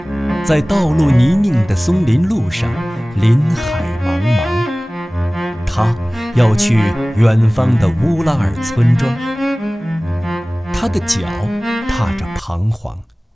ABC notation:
X:1
M:3/4
L:1/16
Q:1/4=73
K:Bbm
V:1 name="Cello" clef=bass
D,, F, D,, F, E,, G, E,, G, F,, E, F,, E, | B,, F, B,, F, B,, E F, D E F C F, | [K:Fm] F,, F, F,, F, F,, B, F, A, F, D, B,, A,, | G,, =E, G,, E, G,, C E, B, C D A, E, |
F,, F, F,, F, F,, B, F, A, B, C G, F, |]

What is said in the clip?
在道路泥泞的松林路上，林海茫茫。他要去远方的乌拉尔村庄。他的脚踏着彷徨，